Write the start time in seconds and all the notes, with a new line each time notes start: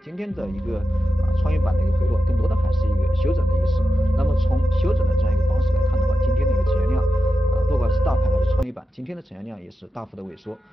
0.30 A1 E2 C5, impact
0.38 G3
3.78 A3
6.67 A4
7.89 C5